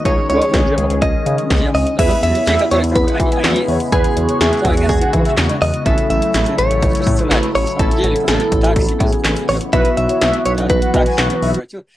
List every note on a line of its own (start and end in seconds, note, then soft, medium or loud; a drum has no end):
0.05 0.16 C#2 loud
0.05 1.97 D#3 medium
0.05 1.97 G#3 medium
0.05 1.95 C#4 medium
0.05 1.97 C#4 medium
0.05 1.95 D#4 medium
0.05 1.95 G#4 medium
0.05 1.97 G#4 medium
0.05 0.28 C#5 loud
0.05 kick loud
0.05 closed hi-hat medium
0.29 0.40 C#2 loud
0.29 1.02 C#5 loud
0.29 closed hi-hat medium
0.42 closed hi-hat medium
0.54 0.64 C#2 medium
0.54 kick loud
0.54 snare loud
0.54 closed hi-hat medium
0.78 0.88 C#2 loud
0.78 closed hi-hat medium
0.90 1.00 C#2 medium
0.90 closed hi-hat medium
1.02 1.12 C#2 loud
1.02 1.71 D#5 medium
1.02 kick loud
1.02 closed hi-hat medium
1.26 1.37 C#3 loud
1.26 closed hi-hat medium
1.38 closed hi-hat soft
1.50 1.61 C#2 loud
1.50 kick loud
1.50 snare loud
1.50 closed hi-hat medium
1.75 1.85 C#2 loud
1.75 1.97 D#5 loud
1.75 open hi-hat medium
1.87 closed hi-hat medium
1.99 2.09 E2 loud
1.99 9.69 C#3 medium
1.99 5.82 G#3 medium
1.99 3.88 B3 medium
1.99 5.82 B3 medium
1.99 3.88 E4 medium
1.99 3.91 E4 medium
1.99 3.89 G#4 medium
1.99 2.16 B4 loud
1.99 2.21 E5 loud
1.99 kick loud
1.99 closed hi-hat medium
1.99 crash loud
2.11 closed hi-hat medium
2.23 2.33 E2 loud
2.23 2.71 E5 loud
2.23 closed hi-hat medium
2.35 2.44 C#5 medium
2.35 closed hi-hat medium
2.47 2.58 E2 loud
2.47 2.64 E5 medium
2.47 snare loud
2.47 closed hi-hat medium
2.59 closed hi-hat medium
2.71 2.82 E2 loud
2.71 2.78 C#5 loud
2.71 2.80 E5 medium
2.71 closed hi-hat medium
2.83 2.94 E2 loud
2.83 closed hi-hat medium
2.96 3.06 E2 loud
2.96 3.92 B4 medium
2.96 kick loud
2.96 closed hi-hat medium
3.08 3.16 F#5 medium
3.08 closed hi-hat medium
3.20 3.30 E3 loud
3.20 kick medium
3.20 closed hi-hat medium
3.32 3.40 G#5 medium
3.32 closed hi-hat soft
3.44 3.54 E2 loud
3.44 3.52 E5 medium
3.44 snare loud
3.44 clap medium
3.44 closed hi-hat medium
3.56 closed hi-hat medium
3.68 3.79 E2 loud
3.68 3.77 C#5 medium
3.68 open hi-hat medium
3.80 closed hi-hat medium
3.92 4.03 E2 loud
3.92 5.82 B3 medium
3.92 5.82 E4 medium
3.92 5.84 F#4 medium
3.92 5.82 G#4 medium
3.92 4.40 G#4 medium
3.92 4.09 B4 loud
3.92 kick loud
3.92 closed hi-hat medium
4.04 closed hi-hat medium
4.17 4.27 E2 loud
4.17 closed hi-hat medium
4.29 4.37 C#5 medium
4.29 closed hi-hat medium
4.41 4.51 E2 loud
4.41 4.88 G#4 medium
4.41 4.58 E5 medium
4.41 snare loud
4.41 closed hi-hat medium
4.53 closed hi-hat medium
4.65 4.75 E2 loud
4.65 4.73 E5 medium
4.65 kick loud
4.65 closed hi-hat medium
4.77 4.87 E2 medium
4.77 closed hi-hat medium
4.89 4.99 E2 loud
4.89 5.34 G#4 medium
4.89 kick loud
4.89 closed hi-hat medium
5.01 5.10 F#5 medium
5.01 closed hi-hat medium
5.13 5.24 E3 loud
5.13 kick medium
5.13 closed hi-hat medium
5.25 5.34 E5 medium
5.25 closed hi-hat soft
5.37 5.48 E2 loud
5.37 snare loud
5.37 clap loud
5.37 closed hi-hat medium
5.49 closed hi-hat medium
5.62 5.72 E2 loud
5.62 5.85 D#5 loud
5.62 open hi-hat medium
5.74 closed hi-hat medium
5.86 5.96 A1 loud
5.86 9.69 F#3 medium
5.86 7.78 A3 medium
5.86 7.76 C#4 medium
5.86 7.76 E4 medium
5.86 9.69 E4 medium
5.86 7.76 A4 medium
5.86 6.09 E5 loud
5.86 kick loud
5.86 closed hi-hat medium
5.98 closed hi-hat medium
6.10 6.20 A1 loud
6.10 6.58 E5 loud
6.10 closed hi-hat medium
6.22 closed hi-hat medium
6.34 6.45 A1 loud
6.34 snare loud
6.34 closed hi-hat medium
6.46 closed hi-hat medium
6.58 6.69 A1 loud
6.58 7.24 C#5 loud
6.58 closed hi-hat medium
6.71 6.81 A1 medium
6.71 closed hi-hat medium
6.83 6.93 A1 loud
6.83 kick loud
6.83 closed hi-hat medium
6.95 closed hi-hat medium
7.07 7.17 A2 loud
7.07 kick medium
7.07 closed hi-hat medium
7.19 closed hi-hat soft
7.24 7.51 B4 loud
7.31 7.41 A1 loud
7.31 snare loud
7.31 clap medium
7.31 closed hi-hat medium
7.43 closed hi-hat medium
7.55 7.66 A1 loud
7.55 7.80 C#5 loud
7.55 open hi-hat medium
7.67 closed hi-hat medium
7.79 7.90 A1 loud
7.79 11.61 B3 medium
7.79 9.69 C#4 medium
7.79 9.69 E4 medium
7.79 9.69 A4 medium
7.79 8.25 A4 loud
7.79 kick loud
7.79 closed hi-hat medium
7.91 closed hi-hat medium
8.04 8.14 A1 loud
8.04 closed hi-hat medium
8.16 closed hi-hat medium
8.28 8.38 A1 loud
8.28 9.05 A4 loud
8.28 snare loud
8.28 closed hi-hat medium
8.40 closed hi-hat medium
8.52 8.62 A1 loud
8.52 kick loud
8.52 closed hi-hat medium
8.64 8.75 A1 loud
8.64 closed hi-hat medium
8.76 8.87 A1 loud
8.76 kick loud
8.76 closed hi-hat medium
8.89 closed hi-hat medium
9.00 9.11 A2 loud
9.00 kick loud
9.00 closed hi-hat medium
9.05 9.45 G#4 loud
9.12 closed hi-hat soft
9.25 9.35 A1 loud
9.25 snare loud
9.25 clap loud
9.25 closed hi-hat medium
9.37 closed hi-hat medium
9.49 9.59 A1 loud
9.49 9.55 C#5 medium
9.49 open hi-hat medium
9.61 closed hi-hat medium
9.73 9.83 B1 loud
9.73 11.61 E3 medium
9.73 11.61 F#3 medium
9.73 11.61 B3 medium
9.73 11.61 E4 medium
9.73 11.61 F#4 medium
9.73 9.90 B4 loud
9.73 9.96 E5 loud
9.73 kick loud
9.73 closed hi-hat medium
9.85 closed hi-hat medium
9.97 10.08 B1 loud
9.97 10.45 E5 loud
9.97 closed hi-hat medium
10.09 10.18 C#5 medium
10.09 closed hi-hat medium
10.21 10.32 B1 loud
10.21 10.38 E5 medium
10.21 snare loud
10.21 closed hi-hat medium
10.33 closed hi-hat medium
10.46 10.56 B1 medium
10.46 10.52 C#5 medium
10.46 10.54 E5 medium
10.46 closed hi-hat medium
10.58 10.68 B1 loud
10.58 closed hi-hat medium
10.70 10.80 B1 loud
10.70 11.61 B4 medium
10.70 kick loud
10.70 closed hi-hat medium
10.82 10.90 F#5 medium
10.82 closed hi-hat medium
10.94 11.04 B2 loud
10.94 kick medium
10.94 closed hi-hat medium
11.06 11.14 G#5 medium
11.06 closed hi-hat soft
11.18 11.29 B1 loud
11.18 11.27 F#5 medium
11.18 snare loud
11.18 clap loud
11.18 closed hi-hat medium
11.30 closed hi-hat medium
11.42 11.53 B1 loud
11.42 11.51 E5 medium
11.42 open hi-hat medium
11.54 closed hi-hat medium